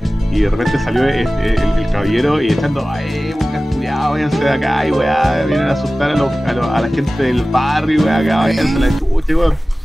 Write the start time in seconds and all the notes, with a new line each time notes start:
Already playing: A1 A3 C#4 E4 A4
0.05 kick, closed hi-hat
0.19 A3 C#4 E4 A4
0.34 A3 C#4 E4 A4, closed hi-hat
0.65 A1 A2 E3 A3 C#4 E4 A4 A5, snare, closed hi-hat
0.80 A3 C#4 E4 A4
0.96 F#5, closed hi-hat
1.11 A3 C#4 E4 A4
1.26 A3 C#4 E4 A4 E5, closed hi-hat
1.57 A1 A2 E3 A3 C#4 E4 A4 E5, kick, closed hi-hat
1.73 A3 C#4 E4 A4
1.88 closed hi-hat
2.04 A3 C#4 E4 A4
2.18 A3 C#4 E4 A4, closed hi-hat
2.49 A1 A2 E3 A3 C#4 E4 A4, snare, closed hi-hat
2.64 A3 C#4 E4 A4
2.79 closed hi-hat
2.94 A3 C#4 E4 A4
3.09 A3 C#4 E4 A4, closed hi-hat
3.39 D2 D3 A3 D4 F#4 A4, kick, closed hi-hat
3.55 D4 F#4 A4
3.72 kick, closed hi-hat
3.86 D4 F#4 A4
4.00 A3 D4 F#4 A4, closed hi-hat
4.31 D2 D3 A3 D4 F#4 A4, snare, closed hi-hat
4.47 D4 F#4 A4
4.63 closed hi-hat
4.77 D4 F#4 A4
4.92 A3 D4 F#4 A4 C5, closed hi-hat
5.24 C2 C3 E3 G3 C4 E4 C5, kick, closed hi-hat
5.38 G3 C4 E4 C5
5.52 E5, closed hi-hat
5.69 G3 C4 E4 C5
5.85 G3 C4 E4 C5, closed hi-hat
6.14 C2 C3 E3 G3 C4 E4 C5 E5, snare
6.30 G3 C4 E4 C5, snare
6.47 snare
6.62 G3 C4 E4 C5, snare
6.76 G3 C4 E4 C5, snare
6.93 snare
7.06 A1 A2 E3 A3 C#4 E4 A4, kick, crash
7.22 A3 C#4 E4 A4
7.37 kick, closed hi-hat
7.52 A3 C#4 E4 A4
7.66 A3 C#4 E4 A4, closed hi-hat
7.98 A1 A2 E3 A3 C#4 E4 A4, snare, closed hi-hat
8.12 A3 C#4 E4 A4
8.30 closed hi-hat
8.42 A3 C#4 E4 A4
8.58 A3 C#4 E4 A4, closed hi-hat
8.90 A1 A2 E3 A3 C#4 E4 A4, kick, closed hi-hat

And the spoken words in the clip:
Y de repente salió este, el, el caballero y echando, ¡eh, bungas culiados, váyanse de acá! Y weá, vienen a asustar a, los, a, los- a la gente del barrio, weá, acá, váyanse a la chucha, weón.